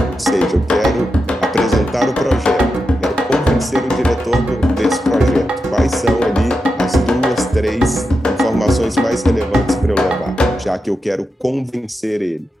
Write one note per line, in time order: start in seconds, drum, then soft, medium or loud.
0.12 djembe slap medium
0.12 high conga soft
0.26 bombo rim loud
0.26 cowbell medium
0.26 djembe tone loud
0.41 cowbell medium
0.41 djembe slap medium
0.41 djembe tone medium
0.41 high conga medium
0.56 bombo low loud
0.56 high conga soft
0.70 cowbell medium
0.70 djembe slap loud
0.70 djembe slap medium
0.84 bombo rim loud
0.84 djembe slap medium
0.84 low conga medium
0.84 djembe bass medium
0.99 bombo rim soft
0.99 cowbell soft
0.99 high conga medium
1.14 bombo low loud
1.14 djembe tone medium
1.14 high conga soft
1.28 bombo rim soft
1.28 cowbell medium
1.28 djembe slap medium
1.43 bombo rim loud
1.43 cowbell medium
1.43 djembe slap medium
1.57 djembe slap loud
1.57 djembe slap soft
1.57 high conga medium
1.57 djembe tone medium
1.72 bombo rim soft
1.72 bombo low loud
1.72 cowbell medium
1.72 djembe slap medium
1.72 low conga medium
1.72 djembe bass medium
1.88 bombo rim soft
1.88 djembe slap medium
2.02 bombo rim loud
2.02 cowbell medium
2.02 djembe tone loud
2.02 high conga soft
2.16 cowbell medium
2.16 djembe slap medium
2.16 djembe tone medium
2.16 high conga medium
2.31 bombo rim soft
2.31 bombo low medium
2.31 djembe slap medium
2.46 djembe slap loud
2.46 djembe slap medium
2.59 bombo rim loud
2.59 djembe slap medium
2.59 djembe bass medium
2.59 low conga medium
2.74 cowbell medium
2.74 high conga medium
2.74 djembe tone medium
2.89 bombo low loud
2.89 djembe tone medium
2.89 high conga soft
3.03 bombo rim soft
3.03 cowbell soft
3.03 djembe slap medium
3.18 bombo rim loud
3.18 cowbell medium
3.18 djembe slap medium
3.32 djembe slap soft
3.32 djembe slap loud
3.32 high conga medium
3.32 djembe tone medium
3.46 bombo low loud
3.46 cowbell medium
3.46 djembe slap loud
3.46 low conga medium
3.46 djembe bass medium
3.46 shekere medium
3.61 djembe slap medium
3.61 high conga soft
3.61 shekere soft
3.75 bombo rim loud
3.75 cowbell medium
3.75 djembe tone loud
3.90 cowbell medium
3.90 djembe slap medium
3.90 high conga medium
3.90 djembe tone medium
3.90 shekere medium
4.04 bombo low loud
4.04 djembe slap medium
4.04 high conga soft
4.04 shekere soft
4.18 cowbell medium
4.18 djembe slap medium
4.18 shekere soft
4.33 bombo rim loud
4.33 djembe bass medium
4.33 low conga medium
4.33 shekere medium
4.48 cowbell medium
4.48 djembe tone medium
4.48 high conga medium
4.62 bombo low loud
4.62 djembe tone loud
4.62 high conga soft
4.62 shekere soft
4.69 djembe tone medium
4.77 bombo rim soft
4.77 cowbell medium
4.77 djembe slap medium
4.77 shekere soft
4.84 djembe tone loud
4.91 bombo rim loud
4.91 cowbell medium
4.91 djembe tone medium
5.06 djembe tone loud
5.06 high conga medium
5.06 djembe tone medium
5.14 djembe tone medium
5.20 bombo low loud
5.20 cowbell medium
5.20 low conga medium
5.20 djembe bass medium
5.20 shekere medium
5.28 djembe tone loud
5.35 djembe slap medium
5.35 djembe tone medium
5.35 high conga soft
5.35 shekere soft
5.49 bombo rim loud
5.49 cowbell medium
5.64 cowbell medium
5.64 djembe tone medium
5.64 high conga medium
5.64 shekere medium
5.78 bombo low loud
5.78 djembe tone loud
5.78 high conga soft
5.78 shekere soft
5.92 cowbell medium
5.92 djembe slap medium
5.92 shekere soft
6.07 bombo rim loud
6.07 djembe tone medium
6.07 low conga medium
6.07 djembe bass medium
6.07 shekere medium
6.22 bombo rim soft
6.22 cowbell medium
6.22 djembe slap medium
6.22 djembe tone medium
6.36 bombo low loud
6.36 djembe slap medium
6.36 shekere soft
6.50 bombo rim soft
6.50 cowbell medium
6.50 djembe slap medium
6.50 shekere soft
6.65 bombo rim loud
6.65 cowbell medium
6.65 djembe tone loud
6.80 djembe slap soft
6.80 djembe slap medium
6.80 high conga medium
6.80 djembe tone medium
6.94 bombo low loud
6.94 cowbell medium
6.94 djembe tone medium
6.94 low conga medium
6.94 djembe bass medium
6.94 shekere medium
7.09 djembe slap medium
7.09 high conga soft
7.09 shekere soft
7.23 bombo rim loud
7.23 cowbell medium
7.23 djembe slap medium
7.38 cowbell medium
7.38 djembe slap medium
7.38 high conga medium
7.38 djembe tone medium
7.38 shekere medium
7.52 bombo low loud
7.52 high conga soft
7.52 shekere soft
7.67 cowbell medium
7.67 djembe slap medium
7.67 shekere soft
7.81 bombo rim loud
7.81 djembe tone loud
7.81 low conga medium
7.81 djembe bass medium
7.81 shekere medium
7.96 bombo rim soft
7.96 cowbell medium
7.96 high conga medium
7.96 djembe tone medium
8.10 bombo low loud
8.10 high conga soft
8.10 djembe tone medium
8.10 shekere soft
8.25 bombo rim soft
8.25 cowbell medium
8.25 djembe slap medium
8.25 shekere medium
8.39 bombo rim loud
8.39 cowbell medium
8.39 djembe tone loud
8.53 djembe slap soft
8.53 high conga medium
8.53 djembe tone medium
8.68 bombo rim soft
8.68 bombo low loud
8.68 cowbell medium
8.68 djembe tone loud
8.68 low conga medium
8.68 djembe bass medium
8.68 shekere medium
8.82 djembe slap medium
8.82 high conga soft
8.82 shekere soft
8.97 bombo rim loud
8.97 cowbell medium
8.97 djembe tone loud
9.11 cowbell medium
9.11 high conga medium
9.11 djembe tone medium
9.11 shekere medium
9.26 bombo low loud
9.26 djembe tone loud
9.26 high conga soft
9.26 shekere soft
9.40 cowbell medium
9.40 djembe slap medium
9.40 shekere soft
9.54 bombo rim loud
9.54 djembe slap soft
9.54 djembe tone loud
9.54 low conga medium
9.54 djembe bass medium
9.54 shekere medium
9.69 bombo rim soft
9.69 cowbell medium
9.69 high conga medium
9.69 djembe tone loud
9.69 djembe tone medium
9.82 bombo low loud
9.97 cowbell medium
9.97 djembe slap loud
9.97 low conga soft
9.97 shekere soft
9.99 djembe slap medium
10.11 bombo rim loud
10.11 cowbell medium
10.11 djembe slap soft
10.11 high conga medium
10.26 high conga medium
10.26 djembe tone medium
10.40 bombo low medium
10.40 cowbell medium
10.40 djembe slap loud
10.40 low conga medium
10.40 djembe bass loud
10.40 shekere medium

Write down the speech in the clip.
Ou seja, eu quero apresentar o projeto, quero convencer o diretor do, desse projeto. Quais são ali as duas, três informações mais relevantes para eu levar? Já que eu quero convencer ele.